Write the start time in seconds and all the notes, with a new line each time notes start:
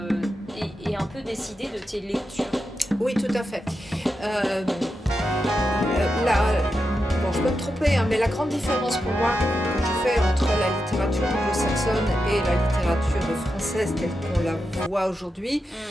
0.10 high tom
0.23 hi-hat pedal, high tom
0.48 snare
0.61 floor tom
0.85 floor tom
0.99 floor tom, hi-hat pedal
1.25 snare
1.38 snare
1.63 snare
1.76 hi-hat pedal
2.14 snare
2.39 snare
2.53 snare, hi-hat pedal
2.91 high tom
3.16 high tom
3.29 hi-hat pedal, high tom
3.67 floor tom
3.92 floor tom
4.05 snare, hi-hat pedal
4.43 snare
4.68 snare
4.81 snare, hi-hat pedal
5.06 C#4 F4 G4 A#4 F5, kick
5.18 G#1 G#2 F#3 C4 D#4 F#4 G#4 C5 F#5, ride
5.22 D#4
5.42 C3 D#3 G#3, snare, ride
5.46 F#4 C5 D#5 G#5
5.57 C2 G#2 F#3 C4 D#4, hi-hat pedal
5.81 F#3 A#3 C4 C#4 D#4 F4 F#4 G#4 A#4 F5, muted upright bass stroke, ride
5.95 D#2 G#2 F#3 C4 D#4 F#4, ride
5.99 D#4 G#4 C5 F#5
6.19 F#3 C4 D#4
6.23 C4 F#4 G#4 D#5
6.33 C2 G#2 F#3 C4 D#4, hi-hat pedal, ride
6.58 F#3 C4 D#4 G#4 D#5, ride
6.62 F#4
6.71 C#2 C#3 F3 G#3 B3 C#4 F4, snare, ride
6.76 B3 F4 G#4 C#5
6.97 F3 G#3 B3 C#4 F4 G#4 C#5, kick
7.10 D#2 C#3 G#3 B3 F4, hi-hat pedal, ride
7.34 F3 B3 C#4 D#4 G#4, ride
7.47 F2 C#3 G#3 B3 F4, ride
7.86 F#2 C#3 G#3 B3 F4, hi-hat pedal, ride
8.11 muted upright bass stroke, snare, ride
8.25 G#2 F#3 C4 D#4, ride
8.50 snare
8.63 D#2 G#2 F#3 C4 D#4 G#4 D#5, hi-hat pedal, ride
8.67 F#4
8.88 C4 D#4 F#4 G#4 C5 F#5, ride
9.02 F#2 G#2 C3 D#3 F#3 G#3 C4 D#4
9.06 F#4 C5 D#5 G#5
9.15 D#2
9.27 C2
9.39 E2 G#2 F#3 A#3 C4 D#4 G#4, hi-hat pedal, ride
9.65 F#3 C#4 D#4 A#4, ride
9.78 D#2 C#3 D#3 F#3 A#3 C#4 F#4 C#5 D#5 A#5, ride
10.02 G#3 A#4 C#5 G#5, muted upright bass stroke
10.07 F4
10.16 C#2 D#3 A#3 C#4 D#4 F#4 A#4 C#5, hi-hat pedal, ride
10.20 F#5
10.41 F#3 C4 D#4, snare, ride
10.45 C4 F#4 G#4 D#5
10.54 G#1 G#2 F#3 C4 D#4
10.92 C2 G#2 F#3 A#3 C4 D#4 G#4, hi-hat pedal, ride
11.16 F3 C4 C#4 D#4 F#4 G#4 C5 F#5, ride
11.30 C#2 B2 C#3 F3 G#3 B3 F4 B4 C#5 G#5, ride
11.55 B2 F3 G#3 B3 C#4 D#4 F4 G#4 B4 C#5 G#5
11.68 G#1 C#3 G#3 B3 F4, hi-hat pedal, ride
11.93 F3 G#3 B3 C#4 F4 G#4 B4 F5, snare, ride
12.06 A#1 C#3 G#3 B3 D#4 F4 F#4 G#4 B4 F#5, ride
12.31 G#3 B3 C#4 D#4 G#4 B4 D#5
12.44 B1 C#3 G#3 B3, hi-hat pedal, ride
12.48 F4
12.70 B3 D#4 F4 G#4 D#5, ride
12.83 C#2 C#3 E3 G#3 B3 C#4 E4 G#4 C#5, snare, ride
13.08 E3 G#3 B3 C#4 E4 G#4 C#5, kick
13.21 D#2 C#3 G#3 B3 E4, snare, hi-hat pedal, ride
13.45 muted upright bass stroke, kick, ride
13.59 E2 C#3 E3 G#3 B3 C#4 E4 G#4, ride
13.84 E3 B3 C#4 D#4 G#4
13.97 F#2 C#3 G#3 B3 E4, hi-hat pedal, ride
14.22 D#3 G#3 C4 G#4, ride
14.35 G#2 F#3 C4, ride
14.39 D#4
14.73 F#2 G#2 F#3 C4 D#4, hi-hat pedal, ride
14.77 F#3 C4 D#4 F#4 G#4 D#5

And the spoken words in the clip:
et, et, un peu décidé de tes lectures oui, tout à fait. Euh, bon, je peux me tromper, hein, mais la grande différence pour moi que, je fais entre la littérature anglo-saxonne et la littérature mm. française telle qu'on la voit aujourd'hui, mm.